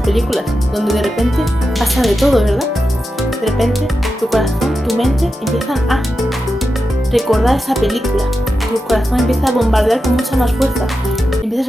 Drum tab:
HH |--x---x---x---x-|--x---x---x---x-|--x---x---x---x-|--x---x---x---x-|
SH |xxxxxxxxxxxxxxxx|xxxxxxxxxxxxxxxx|xxxxxxxxxxxxxxxx|xxxxxxxxxxxxxxxx|
CP |----------------|------------x---|------------x---|------------x---|
SD |-------r----oooo|-------r---r----|-------r----r--r|-------r---r----|
BD |o--o----o-o-----|o--o-------o----|---o----o-------|o--o-------o----|

HH |--x---x---x---x-|
SH |xxxxxxxxxxxxxxxx|
CP |------------x---|
SD |-------r----r--r|
BD |---o----o-----o-|